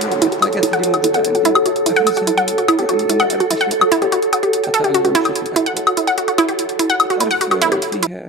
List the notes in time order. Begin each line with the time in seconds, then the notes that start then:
Already playing: F#4 A4 C#5 F#5, downlifter
0.01 closed hi-hat
0.11 F#4, closed hi-hat
0.22 E4, closed hi-hat
0.32 G4, closed hi-hat
0.42 F#4, closed hi-hat, high woodblock
0.53 closed hi-hat
0.63 E4, closed hi-hat
0.73 F#5, closed hi-hat
0.83 closed hi-hat
0.94 F#4, closed hi-hat, high woodblock
1.04 E4, closed hi-hat
1.14 F#5, closed hi-hat
1.25 closed hi-hat
1.35 F#4, closed hi-hat
1.45 E4, closed hi-hat
1.55 G4, closed hi-hat, high woodblock
1.66 F#4, closed hi-hat
1.76 closed hi-hat
1.86 E4, closed hi-hat
1.96 F#5, closed hi-hat
2.07 closed hi-hat, high woodblock
2.17 F#4, closed hi-hat
2.27 E4, closed hi-hat
2.38 F#5, closed hi-hat
2.48 closed hi-hat
2.58 F#4, closed hi-hat
2.68 E4, closed hi-hat, high woodblock
2.79 G4, closed hi-hat
2.89 F#4, closed hi-hat
2.99 closed hi-hat
3.09 E4, closed hi-hat
3.20 F#5, closed hi-hat, high woodblock
3.30 closed hi-hat
3.40 F#4, closed hi-hat
3.51 E4, closed hi-hat
3.61 F#5, closed hi-hat
3.71 closed hi-hat
3.81 F#4, closed hi-hat, high woodblock
3.92 E4, closed hi-hat
4.02 G4, closed hi-hat
4.12 F#4, closed hi-hat
4.22 closed hi-hat
4.33 F#5, closed hi-hat, high woodblock
4.43 G4, closed hi-hat
4.53 closed hi-hat
4.64 G5, closed hi-hat
4.74 A4, closed hi-hat
4.84 G4, closed hi-hat
4.94 F#4, closed hi-hat
5.05 F#4, closed hi-hat
5.15 E4, closed hi-hat
5.25 G4, closed hi-hat, high woodblock
5.35 closed hi-hat
5.46 closed hi-hat
5.56 E4, closed hi-hat
5.66 F#5, closed hi-hat
5.77 closed hi-hat
5.87 F#4, closed hi-hat, high woodblock
5.97 E4, closed hi-hat
6.07 F#5, closed hi-hat
6.18 F#4, closed hi-hat
6.28 F#4, closed hi-hat
6.38 E4, closed hi-hat, high woodblock
6.49 G4, closed hi-hat
6.59 closed hi-hat
6.69 closed hi-hat
6.79 E4, closed hi-hat
6.90 F#5, closed hi-hat
7.00 closed hi-hat, high woodblock
7.10 F#4, closed hi-hat
7.20 E4, closed hi-hat
7.31 F#5, closed hi-hat
7.41 F#4, closed hi-hat
7.51 F#4, closed hi-hat, high woodblock
7.62 E4, closed hi-hat
7.72 G4, closed hi-hat
7.82 closed hi-hat
7.92 closed hi-hat
8.03 E4, closed hi-hat